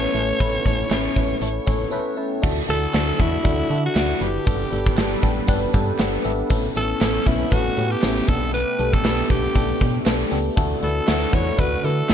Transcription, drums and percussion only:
0.15 open hi-hat medium
0.40 kick loud
0.40 closed hi-hat medium
0.66 kick medium
0.66 closed hi-hat medium
0.91 snare loud
0.91 clap medium
0.91 closed hi-hat medium
1.16 kick medium
1.16 closed hi-hat medium
1.42 closed hi-hat medium
1.67 kick medium
1.67 closed hi-hat medium
2.43 kick loud
2.43 crash loud
2.69 closed hi-hat medium
2.94 snare loud
2.94 clap medium
2.94 closed hi-hat medium
3.20 kick medium
3.20 closed hi-hat medium
3.45 kick medium
3.45 closed hi-hat medium
3.70 closed hi-hat medium
3.95 snare loud
3.95 clap medium
3.95 closed hi-hat loud
4.22 closed hi-hat medium
4.47 kick loud
4.47 closed hi-hat loud
4.73 closed hi-hat medium
4.86 kick medium
4.97 snare loud
4.97 clap medium
4.97 closed hi-hat medium
5.23 kick medium
5.23 closed hi-hat medium
5.48 kick loud
5.48 closed hi-hat medium
5.74 kick medium
5.74 closed hi-hat medium
5.99 snare loud
5.99 clap medium
5.99 closed hi-hat loud
6.25 closed hi-hat medium
6.50 kick loud
6.50 closed hi-hat medium
6.76 closed hi-hat medium
7.01 snare loud
7.01 clap medium
7.01 closed hi-hat medium
7.01 tambourine medium
7.26 kick medium
7.26 closed hi-hat medium
7.52 kick medium
7.52 closed hi-hat medium
7.77 closed hi-hat medium
8.02 snare loud
8.02 clap medium
8.02 closed hi-hat loud
8.02 tambourine medium
8.28 kick loud
8.28 closed hi-hat medium
8.54 closed hi-hat loud
8.79 closed hi-hat medium
8.93 kick medium
9.04 snare loud
9.04 clap medium
9.04 closed hi-hat medium
9.04 tambourine medium
9.30 kick medium
9.30 closed hi-hat medium
9.55 kick loud
9.55 closed hi-hat medium
9.81 kick medium
9.81 closed hi-hat medium
10.06 snare loud
10.06 clap medium
10.06 closed hi-hat loud
10.06 tambourine medium
10.32 open hi-hat medium
10.57 kick loud
10.57 closed hi-hat loud
10.83 closed hi-hat medium
11.08 snare loud
11.08 clap medium
11.08 closed hi-hat medium
11.08 tambourine medium
11.33 kick medium
11.33 closed hi-hat medium
11.58 kick loud
11.58 closed hi-hat medium
11.84 closed hi-hat medium
12.09 snare loud
12.09 clap medium
12.09 closed hi-hat loud
12.09 tambourine medium

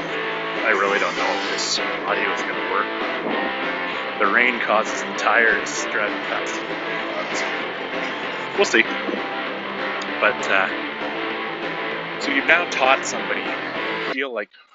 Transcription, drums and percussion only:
0.09 kick loud
0.24 kick loud
0.24 crash medium
0.55 snare loud
0.55 crash medium
0.71 kick medium
0.86 kick loud
0.86 crash medium
1.16 snare loud
1.16 crash medium
1.31 kick loud
1.47 kick loud
1.47 crash medium
1.77 snare loud
1.77 crash medium
1.93 kick loud
2.08 kick loud
2.08 crash medium
2.38 snare loud
2.38 crash medium
2.53 kick medium
2.69 kick loud
2.69 crash medium
3.00 snare loud
3.00 crash medium
3.16 kick loud
3.31 kick loud
3.31 crash medium
3.62 snare loud
3.62 crash medium
3.77 kick loud
3.92 kick loud
3.92 crash medium
4.08 crash medium
4.16 kick medium
4.23 snare loud
4.23 crash medium
4.39 crash medium
4.54 kick loud
4.54 crash medium
4.70 crash medium
4.77 kick medium
4.85 snare loud
4.85 crash medium
5.00 crash medium
5.15 kick loud
5.15 crash medium
5.32 crash medium
5.38 kick medium
5.46 snare loud
5.46 crash medium
5.61 crash medium
5.76 kick loud
5.76 crash medium
5.92 crash medium
6.00 kick medium
6.07 snare loud
6.07 crash medium
6.23 crash medium
6.38 kick loud
6.38 crash medium
6.54 crash medium
6.61 kick medium
6.69 snare loud
6.69 crash medium
6.84 crash medium
6.99 kick loud
6.99 crash medium
7.15 crash medium
7.23 kick medium
7.31 snare loud
7.31 crash medium
7.45 crash medium
7.61 kick loud
7.61 crash medium
7.77 crash medium
7.85 kick medium
7.93 snare loud
7.93 crash medium
8.08 crash medium
8.23 kick loud
8.23 crash medium
8.39 crash medium
8.47 kick loud
8.54 snare loud
8.54 crash medium
8.69 crash medium
8.85 kick loud
8.85 crash medium
9.00 crash medium
9.08 kick medium
9.16 snare loud
9.16 crash medium
9.31 crash medium
9.46 kick loud
9.46 crash medium
9.62 crash medium
9.70 kick medium
9.78 snare loud
9.78 crash medium
9.93 crash medium
10.08 kick loud
10.08 crash medium
10.24 crash medium
10.31 kick medium
10.38 snare loud
10.38 crash medium
10.54 crash medium
10.68 kick loud
10.68 crash medium
10.84 crash medium
10.92 kick medium
11.00 snare loud
11.00 crash medium
11.15 crash medium
11.30 kick loud
11.30 crash medium
11.45 crash medium
11.53 kick medium
11.61 snare loud
11.61 crash medium
11.76 crash medium
11.91 kick loud
11.91 crash medium
12.07 crash medium
12.14 kick medium
12.23 snare loud
12.23 crash medium
12.38 crash medium
12.53 kick loud
12.53 crash medium
12.69 crash medium
12.76 kick medium
12.83 snare loud
12.83 crash medium
12.99 crash medium
13.14 kick loud
13.14 crash medium
13.29 crash medium
13.37 kick medium
13.45 snare loud
13.45 crash medium
13.63 snare medium
13.76 kick loud
13.76 crash loud
13.76 crash medium
14.07 snare loud
14.07 crash medium

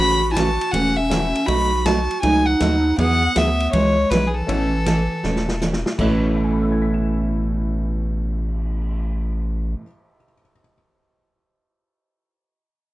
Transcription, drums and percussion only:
0.36 kick soft
0.36 snare medium
0.36 hi-hat pedal medium
0.36 ride medium
0.61 ride medium
0.73 kick soft
0.73 ride medium
1.11 kick soft
1.11 snare medium
1.11 hi-hat pedal medium
1.11 ride medium
1.35 ride soft
1.48 kick soft
1.48 ride medium
1.86 kick soft
1.86 snare medium
1.86 hi-hat pedal medium
1.86 ride medium
2.11 ride soft
2.23 kick soft
2.23 ride medium
2.60 kick soft
2.60 snare medium
2.60 hi-hat pedal soft
2.60 ride medium
2.98 kick soft
2.98 ride medium
3.36 kick soft
3.36 snare medium
3.36 hi-hat pedal medium
3.36 ride medium
3.60 ride soft
3.73 kick soft
3.73 ride medium
4.11 kick soft
4.11 snare medium
4.11 hi-hat pedal medium
4.11 ride medium
4.49 kick soft
4.49 ride medium
4.86 kick soft
4.86 snare medium
4.86 hi-hat pedal medium
4.86 ride medium
5.24 snare medium
5.36 snare medium
5.49 snare medium
5.61 snare medium
5.61 hi-hat pedal medium
5.73 snare medium
5.86 snare medium
5.99 kick medium
5.99 crash medium
6.24 cymbal swell soft

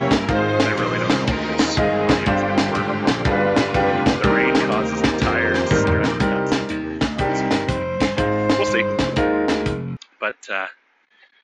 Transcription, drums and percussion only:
0.11 kick medium
0.11 snare loud
0.11 ride medium
0.29 kick loud
0.29 ride medium
0.60 snare loud
0.60 ride medium
0.77 ride medium
1.10 snare loud
1.10 ride soft
1.27 kick loud
1.27 ride medium
1.59 snare loud
1.59 ride medium
1.77 kick loud
1.77 ride medium
2.09 kick medium
2.09 snare loud
2.09 ride medium
2.26 kick loud
2.26 ride medium
2.58 snare loud
2.58 ride medium
2.75 ride medium
3.07 snare loud
3.07 ride soft
3.25 kick loud
3.25 ride medium
3.56 snare loud
3.56 ride medium
3.74 kick medium
3.74 ride medium
4.06 kick medium
4.06 snare loud
4.06 ride medium
4.24 kick loud
4.24 ride medium
4.55 snare loud
4.55 ride medium
4.72 ride medium
5.04 kick medium
5.04 snare loud
5.04 ride soft
5.22 kick loud
5.22 snare medium
5.54 snare medium
5.71 kick loud
5.71 mid tom medium
5.87 floor tom loud
6.04 snare medium
6.20 kick loud
6.20 closed hi-hat medium
6.52 snare loud
6.52 closed hi-hat medium
6.69 closed hi-hat medium
7.01 kick medium
7.01 snare medium
7.01 closed hi-hat soft
7.19 kick medium
7.19 closed hi-hat medium
7.51 snare loud
7.51 closed hi-hat medium
7.69 kick loud
7.69 closed hi-hat medium
8.00 kick medium
8.00 snare loud
8.00 closed hi-hat medium
8.18 kick loud
8.18 closed hi-hat medium
8.50 snare loud
8.50 closed hi-hat medium
8.67 closed hi-hat medium
8.99 kick medium
8.99 snare loud
8.99 closed hi-hat soft
9.16 kick loud
9.16 closed hi-hat medium
9.48 snare loud
9.48 closed hi-hat medium
9.66 kick medium
9.66 closed hi-hat medium

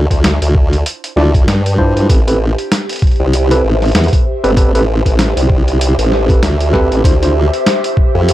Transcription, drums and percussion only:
0.11 kick medium
0.11 closed hi-hat soft
0.24 snare loud
0.24 closed hi-hat medium
0.42 closed hi-hat medium
0.55 kick loud
0.73 closed hi-hat soft
0.86 closed hi-hat medium
1.04 closed hi-hat medium
1.17 snare soft
1.34 kick loud
1.34 closed hi-hat soft
1.48 snare loud
1.48 closed hi-hat medium
1.66 closed hi-hat medium
1.78 kick medium
1.97 closed hi-hat soft
2.09 kick loud
2.09 closed hi-hat medium
2.28 closed hi-hat soft
2.58 closed hi-hat soft
2.72 snare loud
2.72 closed hi-hat medium
2.89 closed hi-hat soft
2.93 closed hi-hat soft
2.96 closed hi-hat soft
2.99 kick loud
2.99 closed hi-hat soft
3.02 closed hi-hat soft
3.07 closed hi-hat soft
3.11 closed hi-hat soft
3.16 closed hi-hat soft
3.33 closed hi-hat medium
3.51 closed hi-hat medium
3.82 snare soft
3.82 closed hi-hat soft
3.85 closed hi-hat soft
3.88 closed hi-hat soft
3.92 snare loud
3.92 closed hi-hat soft
3.95 closed hi-hat medium
3.99 closed hi-hat soft
4.04 closed hi-hat soft
4.08 closed hi-hat soft
4.13 kick loud
4.13 closed hi-hat soft
4.44 closed hi-hat soft
4.57 kick loud
4.57 closed hi-hat medium
4.75 closed hi-hat soft
5.06 kick medium
5.06 closed hi-hat soft
5.19 snare loud
5.19 closed hi-hat medium
5.37 closed hi-hat soft
5.50 kick loud
5.68 closed hi-hat soft
5.81 closed hi-hat medium
5.99 closed hi-hat medium
6.12 snare soft
6.29 kick loud
6.29 closed hi-hat soft
6.43 snare loud
6.43 closed hi-hat medium
6.61 closed hi-hat soft
6.73 kick medium
6.73 snare medium
6.92 closed hi-hat soft
7.04 kick loud
7.04 closed hi-hat medium
7.23 closed hi-hat soft
7.53 closed hi-hat soft
7.66 snare loud
7.66 closed hi-hat medium
7.84 closed hi-hat medium
7.97 kick medium
8.29 closed hi-hat medium

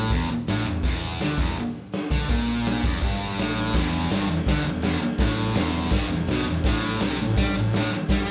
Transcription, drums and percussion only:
0.10 kick loud
0.10 open hi-hat medium
0.47 snare loud
0.47 open hi-hat medium
0.83 kick loud
0.83 open hi-hat medium
1.20 snare loud
1.20 open hi-hat medium
1.38 kick loud
1.57 open hi-hat medium
1.92 snare loud
1.92 open hi-hat soft
2.11 kick loud
2.29 kick medium
2.29 open hi-hat soft
2.66 snare loud
2.66 open hi-hat medium
2.84 kick loud
3.02 kick loud
3.02 open hi-hat medium
3.38 snare loud
3.38 open hi-hat medium
3.57 snare medium
3.74 kick loud
3.74 snare loud
3.74 crash loud
3.74 crash medium
4.10 snare loud
4.10 crash medium
4.47 kick loud
4.47 snare loud
4.47 crash medium
4.82 snare loud
4.82 crash medium
5.18 kick loud
5.18 snare loud
5.18 crash medium
5.55 snare loud
5.55 crash medium
5.91 kick loud
5.91 snare loud
5.91 crash medium
6.27 snare loud
6.27 crash medium
6.64 kick loud
6.64 snare loud
6.64 crash medium
7.00 snare loud
7.00 crash medium
7.36 kick loud
7.36 snare loud
7.36 crash medium
7.73 snare loud
7.73 crash medium
8.09 kick loud
8.09 snare loud
8.09 crash medium

